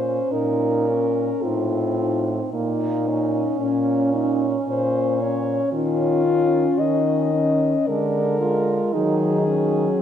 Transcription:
0, 0, Header, 1, 5, 480
1, 0, Start_track
1, 0, Key_signature, -5, "minor"
1, 0, Tempo, 1104972
1, 1103, Time_signature, 3, 2, 24, 8
1, 1103, Tempo, 1077199
1, 2063, Tempo, 1061947
1, 4467, End_track
2, 0, Start_track
2, 0, Title_t, "French horn"
2, 0, Program_c, 0, 60
2, 0, Note_on_c, 0, 72, 67
2, 140, Note_on_c, 0, 70, 66
2, 146, Note_off_c, 0, 72, 0
2, 619, Note_on_c, 0, 65, 59
2, 625, Note_off_c, 0, 70, 0
2, 1018, Note_off_c, 0, 65, 0
2, 1092, Note_on_c, 0, 63, 70
2, 1566, Note_off_c, 0, 63, 0
2, 1573, Note_on_c, 0, 61, 61
2, 1816, Note_on_c, 0, 63, 57
2, 1822, Note_off_c, 0, 61, 0
2, 1975, Note_off_c, 0, 63, 0
2, 2058, Note_on_c, 0, 72, 66
2, 2296, Note_on_c, 0, 73, 62
2, 2303, Note_off_c, 0, 72, 0
2, 2524, Note_off_c, 0, 73, 0
2, 2527, Note_on_c, 0, 65, 92
2, 3011, Note_on_c, 0, 75, 68
2, 3017, Note_off_c, 0, 65, 0
2, 3500, Note_on_c, 0, 70, 81
2, 3507, Note_off_c, 0, 75, 0
2, 3983, Note_off_c, 0, 70, 0
2, 3985, Note_on_c, 0, 68, 78
2, 4467, Note_off_c, 0, 68, 0
2, 4467, End_track
3, 0, Start_track
3, 0, Title_t, "French horn"
3, 0, Program_c, 1, 60
3, 0, Note_on_c, 1, 61, 40
3, 377, Note_off_c, 1, 61, 0
3, 387, Note_on_c, 1, 61, 40
3, 624, Note_off_c, 1, 61, 0
3, 627, Note_on_c, 1, 63, 41
3, 861, Note_off_c, 1, 63, 0
3, 867, Note_on_c, 1, 63, 37
3, 1099, Note_off_c, 1, 63, 0
3, 1341, Note_on_c, 1, 61, 44
3, 1812, Note_off_c, 1, 61, 0
3, 1821, Note_on_c, 1, 61, 48
3, 2289, Note_off_c, 1, 61, 0
3, 2296, Note_on_c, 1, 61, 41
3, 2528, Note_off_c, 1, 61, 0
3, 2535, Note_on_c, 1, 61, 45
3, 2767, Note_off_c, 1, 61, 0
3, 2771, Note_on_c, 1, 61, 43
3, 3248, Note_off_c, 1, 61, 0
3, 3262, Note_on_c, 1, 61, 48
3, 3499, Note_off_c, 1, 61, 0
3, 3504, Note_on_c, 1, 56, 46
3, 3740, Note_off_c, 1, 56, 0
3, 3744, Note_on_c, 1, 56, 45
3, 3979, Note_off_c, 1, 56, 0
3, 3988, Note_on_c, 1, 54, 50
3, 4220, Note_off_c, 1, 54, 0
3, 4224, Note_on_c, 1, 54, 54
3, 4467, Note_off_c, 1, 54, 0
3, 4467, End_track
4, 0, Start_track
4, 0, Title_t, "French horn"
4, 0, Program_c, 2, 60
4, 0, Note_on_c, 2, 61, 41
4, 137, Note_on_c, 2, 63, 49
4, 144, Note_off_c, 2, 61, 0
4, 386, Note_on_c, 2, 61, 46
4, 392, Note_off_c, 2, 63, 0
4, 624, Note_on_c, 2, 60, 46
4, 631, Note_off_c, 2, 61, 0
4, 1098, Note_off_c, 2, 60, 0
4, 1101, Note_on_c, 2, 58, 44
4, 1344, Note_on_c, 2, 61, 49
4, 1351, Note_off_c, 2, 58, 0
4, 3378, Note_off_c, 2, 61, 0
4, 3507, Note_on_c, 2, 62, 54
4, 3730, Note_off_c, 2, 62, 0
4, 3739, Note_on_c, 2, 65, 58
4, 3979, Note_on_c, 2, 63, 58
4, 3986, Note_off_c, 2, 65, 0
4, 4217, Note_off_c, 2, 63, 0
4, 4220, Note_on_c, 2, 61, 53
4, 4464, Note_off_c, 2, 61, 0
4, 4467, End_track
5, 0, Start_track
5, 0, Title_t, "French horn"
5, 0, Program_c, 3, 60
5, 0, Note_on_c, 3, 46, 48
5, 86, Note_off_c, 3, 46, 0
5, 141, Note_on_c, 3, 46, 52
5, 570, Note_off_c, 3, 46, 0
5, 623, Note_on_c, 3, 45, 49
5, 1044, Note_off_c, 3, 45, 0
5, 1100, Note_on_c, 3, 46, 51
5, 1523, Note_off_c, 3, 46, 0
5, 1579, Note_on_c, 3, 46, 55
5, 2005, Note_off_c, 3, 46, 0
5, 2058, Note_on_c, 3, 46, 51
5, 2476, Note_off_c, 3, 46, 0
5, 2532, Note_on_c, 3, 51, 58
5, 2955, Note_off_c, 3, 51, 0
5, 3011, Note_on_c, 3, 51, 60
5, 3443, Note_off_c, 3, 51, 0
5, 3501, Note_on_c, 3, 50, 52
5, 3927, Note_off_c, 3, 50, 0
5, 3984, Note_on_c, 3, 51, 62
5, 4405, Note_off_c, 3, 51, 0
5, 4467, End_track
0, 0, End_of_file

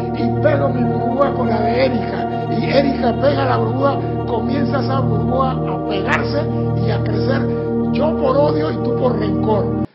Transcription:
0, 0, Header, 1, 4, 480
1, 0, Start_track
1, 0, Key_signature, -6, "minor"
1, 0, Tempo, 500000
1, 9455, End_track
2, 0, Start_track
2, 0, Title_t, "Ambient pad"
2, 0, Program_c, 0, 92
2, 0, Note_on_c, 0, 63, 78
2, 0, Note_on_c, 0, 70, 61
2, 0, Note_on_c, 0, 77, 75
2, 0, Note_on_c, 0, 78, 69
2, 7618, Note_on_c, 0, 56, 85
2, 9455, Note_off_c, 0, 56, 0
2, 9455, Note_off_c, 0, 63, 0
2, 9455, Note_off_c, 0, 70, 0
2, 9455, Note_off_c, 0, 77, 0
2, 9455, Note_off_c, 0, 78, 0
2, 9455, End_track
3, 0, Start_track
3, 0, Title_t, "Synth texture"
3, 0, Program_c, 1, 99
3, 0, Note_on_c, 1, 58, 70
3, 0, Note_on_c, 1, 70, 68
3, 7599, Note_on_c, 1, 54, 74
3, 7608, Note_on_c, 1, 66, 73
3, 7621, Note_off_c, 1, 70, 0
3, 7624, Note_off_c, 1, 58, 0
3, 9455, Note_off_c, 1, 54, 0
3, 9455, Note_off_c, 1, 66, 0
3, 9455, End_track
4, 0, Start_track
4, 0, Title_t, "Synth drone"
4, 0, Program_c, 2, 95
4, 0, Note_on_c, 2, 39, 57
4, 0, Note_on_c, 2, 46, 66
4, 9455, Note_off_c, 2, 39, 0
4, 9455, Note_off_c, 2, 46, 0
4, 9455, End_track
0, 0, End_of_file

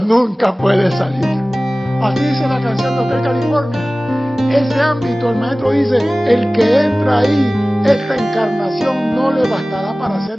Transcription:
0, 0, Header, 1, 3, 480
1, 0, Start_track
1, 0, Key_signature, -3, "minor"
1, 0, Tempo, 632244
1, 443, Time_signature, 4, 2, 24, 8
1, 7805, End_track
2, 0, Start_track
2, 0, Title_t, "Steel-string acoustic guitar"
2, 0, Program_c, 0, 25
2, 693, Note_on_c, 0, 65, 68
2, 757, Note_off_c, 0, 65, 0
2, 931, Note_on_c, 0, 63, 66
2, 996, Note_off_c, 0, 63, 0
2, 1164, Note_on_c, 0, 67, 75
2, 1631, Note_off_c, 0, 67, 0
2, 1640, Note_on_c, 0, 67, 78
2, 2112, Note_off_c, 0, 67, 0
2, 2115, Note_on_c, 0, 65, 83
2, 2593, Note_on_c, 0, 63, 66
2, 2616, Note_off_c, 0, 65, 0
2, 2660, Note_off_c, 0, 63, 0
2, 2836, Note_on_c, 0, 62, 65
2, 3292, Note_off_c, 0, 62, 0
2, 3325, Note_on_c, 0, 60, 68
2, 3567, Note_off_c, 0, 60, 0
2, 3570, Note_on_c, 0, 62, 65
2, 3635, Note_off_c, 0, 62, 0
2, 3809, Note_on_c, 0, 65, 55
2, 4144, Note_off_c, 0, 65, 0
2, 4556, Note_on_c, 0, 65, 78
2, 5020, Note_on_c, 0, 63, 71
2, 5036, Note_off_c, 0, 65, 0
2, 5497, Note_on_c, 0, 67, 91
2, 5507, Note_off_c, 0, 63, 0
2, 5970, Note_off_c, 0, 67, 0
2, 5979, Note_on_c, 0, 67, 89
2, 6208, Note_off_c, 0, 67, 0
2, 6211, Note_on_c, 0, 65, 85
2, 6688, Note_on_c, 0, 63, 68
2, 6701, Note_off_c, 0, 65, 0
2, 7170, Note_on_c, 0, 67, 70
2, 7178, Note_off_c, 0, 63, 0
2, 7805, Note_off_c, 0, 67, 0
2, 7805, End_track
3, 0, Start_track
3, 0, Title_t, "Steel-string acoustic guitar"
3, 0, Program_c, 1, 25
3, 445, Note_on_c, 1, 48, 67
3, 451, Note_on_c, 1, 67, 49
3, 929, Note_on_c, 1, 55, 52
3, 1177, Note_on_c, 1, 60, 42
3, 1399, Note_off_c, 1, 48, 0
3, 1408, Note_on_c, 1, 48, 67
3, 1643, Note_off_c, 1, 67, 0
3, 1652, Note_on_c, 1, 67, 51
3, 1884, Note_off_c, 1, 55, 0
3, 1894, Note_on_c, 1, 55, 58
3, 2124, Note_off_c, 1, 60, 0
3, 2127, Note_on_c, 1, 60, 43
3, 2366, Note_off_c, 1, 48, 0
3, 2369, Note_on_c, 1, 46, 69
3, 2370, Note_off_c, 1, 67, 0
3, 2373, Note_on_c, 1, 70, 52
3, 2419, Note_off_c, 1, 55, 0
3, 2862, Note_on_c, 1, 53, 52
3, 3096, Note_off_c, 1, 60, 0
3, 3099, Note_on_c, 1, 60, 42
3, 3323, Note_off_c, 1, 46, 0
3, 3332, Note_on_c, 1, 46, 66
3, 3563, Note_off_c, 1, 70, 0
3, 3572, Note_on_c, 1, 70, 46
3, 3808, Note_off_c, 1, 53, 0
3, 3817, Note_on_c, 1, 53, 53
3, 4061, Note_off_c, 1, 60, 0
3, 4064, Note_on_c, 1, 60, 47
3, 4285, Note_off_c, 1, 46, 0
3, 4288, Note_on_c, 1, 44, 69
3, 4289, Note_off_c, 1, 70, 0
3, 4292, Note_on_c, 1, 68, 59
3, 4340, Note_off_c, 1, 53, 0
3, 4539, Note_on_c, 1, 63, 50
3, 4778, Note_on_c, 1, 56, 56
3, 5009, Note_off_c, 1, 60, 0
3, 5012, Note_on_c, 1, 60, 44
3, 5239, Note_off_c, 1, 44, 0
3, 5248, Note_on_c, 1, 44, 67
3, 5489, Note_off_c, 1, 68, 0
3, 5717, Note_off_c, 1, 56, 0
3, 5726, Note_on_c, 1, 56, 57
3, 5963, Note_on_c, 1, 51, 66
3, 6014, Note_off_c, 1, 44, 0
3, 6014, Note_off_c, 1, 56, 0
3, 6016, Note_off_c, 1, 60, 0
3, 6193, Note_off_c, 1, 51, 0
3, 6196, Note_on_c, 1, 51, 68
3, 6200, Note_on_c, 1, 67, 57
3, 6686, Note_on_c, 1, 55, 53
3, 6924, Note_on_c, 1, 58, 45
3, 7157, Note_off_c, 1, 51, 0
3, 7160, Note_on_c, 1, 51, 70
3, 7196, Note_off_c, 1, 63, 0
3, 7397, Note_off_c, 1, 67, 0
3, 7400, Note_on_c, 1, 67, 53
3, 7634, Note_off_c, 1, 55, 0
3, 7637, Note_on_c, 1, 55, 59
3, 7805, Note_off_c, 1, 51, 0
3, 7805, Note_off_c, 1, 55, 0
3, 7805, Note_off_c, 1, 58, 0
3, 7805, Note_off_c, 1, 67, 0
3, 7805, End_track
0, 0, End_of_file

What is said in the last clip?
nunca puede salir. Así dice la canción de Hotel California. Ese ámbito, el maestro dice, el que entra ahí, esta encarnación no le bastará para ser